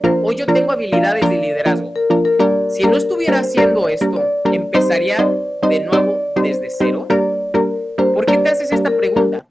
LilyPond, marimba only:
\new Staff \with { instrumentName = "Marimba" } { \time 4/4 \key g \minor \tempo 4 = 102 c''16 r8 d''16 r8 f''16 r16 d''8. r8 bes'16 r16 bes'16 | d''16 r8 bes'16 r8 c''16 r16 d''8. r16 d''8. r16 | c''16 r8 d''16 r8 ees''16 r16 d''8. r16 c''8. r16 | d''16 r8 bes'16 r8 c''16 r16 d''8. r16 bes'8. r16 | }